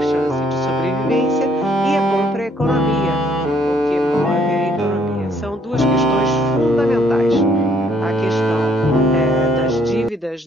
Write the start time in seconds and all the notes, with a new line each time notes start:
Already playing: F2 D3 F3 G4 D#5
0.30 C3
1.04 D#3 C4 F4 C5
1.10 D#3
1.63 G3
2.60 D2 D3 E3 G3 C4
2.64 E3 E4
3.45 D3
4.14 D3 G3
4.20 F3 G#3
4.25 F3 B3
4.77 G#2
5.73 C2 C3 D#3
5.77 C3 A#3 D4
6.57 A#2
7.31 A2 E3 G3 B3 C#4
7.36 G2
7.88 A2
8.83 D2 D3
8.88 C3 G#3 C4
8.94 F4
9.70 A#2